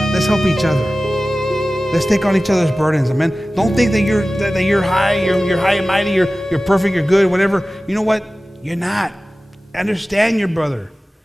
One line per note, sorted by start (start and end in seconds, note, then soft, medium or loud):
0.00 3.56 C#2 soft
0.00 0.40 G#2 soft
0.00 0.58 D#5 medium
0.15 0.84 F#4 soft
0.56 2.77 C5 medium
0.56 1.30 D#5 soft
1.04 1.79 G#4 soft
1.50 2.29 F#4 soft
2.00 2.84 G#4 soft
2.50 3.38 D#5 soft
3.05 3.59 G#4 soft
3.59 7.73 C#2 soft
3.59 7.73 G#2 soft
3.59 7.73 C#5 soft
5.21 9.35 F4 soft
5.21 9.36 G#4 soft
5.21 9.38 C#5 soft